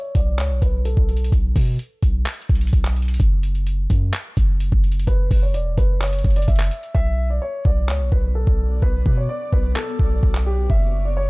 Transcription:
Already playing: C#5
0.15 B1 D5, kick, closed hi-hat
0.38 C#2 C#5, clap, closed hi-hat
0.50 B1
0.62 B1 B4, kick, closed hi-hat
0.85 A4, closed hi-hat
0.97 B1, kick
1.09 closed hi-hat
1.17 closed hi-hat
1.24 closed hi-hat
1.32 B1, kick, closed hi-hat
1.56 B2, kick, open hi-hat
1.79 closed hi-hat
2.03 B1, kick, closed hi-hat
2.26 clap, closed hi-hat
2.34 closed hi-hat
2.42 closed hi-hat
2.49 B1, kick, closed hi-hat
2.55 closed hi-hat
2.61 closed hi-hat
2.67 closed hi-hat
2.73 B1, kick, closed hi-hat
2.85 clap
2.96 closed hi-hat
3.02 closed hi-hat
3.08 closed hi-hat
3.14 closed hi-hat
3.20 F#1, kick, closed hi-hat
3.43 closed hi-hat
3.55 closed hi-hat
3.67 closed hi-hat
3.90 F#2, kick, closed hi-hat
4.13 clap, closed hi-hat
4.37 F#1, kick, closed hi-hat
4.60 closed hi-hat
4.72 F#1, kick
4.84 closed hi-hat
4.92 closed hi-hat
5.00 closed hi-hat
5.07 F#1 B4, kick, closed hi-hat
5.31 F#1, kick, open hi-hat
5.42 C#5
5.54 E1 D5, closed hi-hat
5.78 F#1 B4, kick, closed hi-hat
6.01 C#5, clap, closed hi-hat
6.07 closed hi-hat
6.13 closed hi-hat
6.19 closed hi-hat
6.24 F#1, kick, closed hi-hat
6.30 closed hi-hat
6.36 D5, closed hi-hat
6.42 closed hi-hat
6.48 F#1 E5, kick, closed hi-hat
6.56 clap, closed hi-hat
6.64 closed hi-hat
6.71 closed hi-hat
6.83 closed hi-hat
6.95 B1 B3 F#4 C#5 D5 E5, kick
7.30 D5
7.42 C#5
7.65 B1 D5, kick
7.88 C#2 C#5, clap
8.00 B1
8.12 B1 B4, kick
8.35 A4
8.47 B1, kick
8.82 B1 B4, kick
9.06 B2, kick
9.17 C#5
9.29 D5
9.53 B1 B4, kick
9.76 A4, clap
9.99 B1, kick
10.23 B1, kick
10.35 clap
10.46 G4
10.70 F#1 F#3 A4 E5, kick
11.05 D5
11.17 C#5

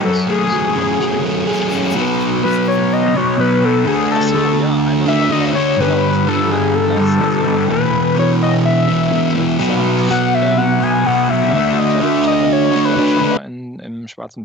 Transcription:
0.04 F#2 A4
0.28 A3 G#4
0.52 F#3
0.75 C#4
1.00 F#3
1.25 A3
1.47 G#4
1.72 C#4
1.94 B2 F#3 B3
2.43 B2 F#3 B3 B4
2.68 C#5
2.93 D#5
3.14 F#3 B3 C#5
3.38 B2 F#3 B3 B4
3.62 F#3 B3 A4
3.85 D3 A3 D4 G#4
4.12 A4
4.34 D3 A3 D4
5.06 A3 D4 E5
5.29 D3 A3 D4 D#5
5.54 A3 D4 C#5
5.77 G2 D3 G3 B4
6.26 G2 D3 G3 A4
6.51 G#4
6.75 A4
6.97 D3 G3
7.20 G2 D3 G3
7.43 D3 G3
7.68 E2 B2 E3 B4
8.15 E2 B2 E3 C#5
8.43 D#5
8.65 E5
8.89 B2 E3
9.11 E2 B2 E3
9.36 B2 E3
9.59 B2 F#3 B3
10.08 B2 F#3 B3 F#5
10.34 E5
10.58 F#5
10.80 F#3 B3 G#5
11.05 B2 F#3 B3 F#5
11.29 F#3 B3 E5
11.52 D3 A3 D4
11.78 D#5
12.00 D3 A3 D4 E5
12.27 D#5
12.53 C#5
12.71 A3 D4
12.85 B4
12.95 D3 A3 D4
13.20 A3 D4

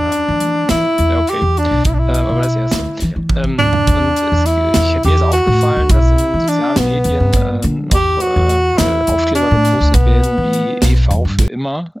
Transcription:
Already playing: D4
0.12 closed hi-hat
0.28 E3
0.40 closed hi-hat
0.69 E3 E4, snare, closed hi-hat
0.98 E2, closed hi-hat
1.27 G4, closed hi-hat
1.42 E2
1.57 D4, closed hi-hat
1.71 B1
1.85 B1 E4, kick, closed hi-hat
1.94 D4
1.99 E4
2.14 closed hi-hat
2.29 B1
2.43 closed hi-hat
2.71 D2, snare, closed hi-hat
3.00 E3, closed hi-hat
3.16 E3
3.29 kick, high tom
3.44 kick
3.58 D2 D4, mid tom
3.73 floor tom
3.87 E2, kick, closed hi-hat
4.16 closed hi-hat
4.32 E2
4.46 E4, snare, closed hi-hat
4.74 E2, snare, closed hi-hat
5.03 E2 G4, closed hi-hat
5.32 F#4, closed hi-hat
5.47 A2
5.61 closed hi-hat
5.77 D2
5.89 B1 E4, kick, closed hi-hat
6.18 closed hi-hat
6.34 E3
6.48 D4, closed hi-hat
6.76 B1 B3, snare, closed hi-hat
7.04 E2, closed hi-hat
7.20 G2
7.33 kick, closed hi-hat
7.62 D3, closed hi-hat
7.91 E2 G4, kick, closed hi-hat
8.20 F#4, closed hi-hat
8.36 E2
8.49 closed hi-hat
8.78 E2 E4, snare, closed hi-hat
9.07 E2, closed hi-hat
9.35 D4, closed hi-hat
9.51 A2
9.65 snare, closed hi-hat
9.81 D2
9.94 B1 B3, kick, closed hi-hat
10.24 closed hi-hat
10.38 E3
10.53 closed hi-hat
10.82 B1, snare, closed hi-hat
11.11 E2, closed hi-hat
11.25 G2
11.39 kick, snare, closed hi-hat

